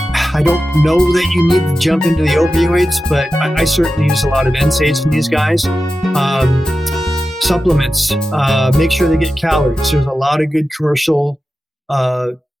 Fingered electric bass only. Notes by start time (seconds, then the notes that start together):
0.09 C2
0.47 C#2
0.99 C#2
1.24 F2
1.50 F#2
1.91 F#3
2.16 E2
2.54 D#2
3.05 D#2
3.32 D#3
3.57 G#1
3.97 G#2
4.22 F#1
4.61 C#2
4.87 C3
5.12 A#2
5.37 G#2
5.63 F#2
6.03 F#3
6.41 E2
6.67 D#2
7.06 D#2
7.45 A#1
7.71 G#1
8.10 G#2
8.48 G#2
8.74 C#2
9.13 C#2
9.51 G#1
9.77 C#2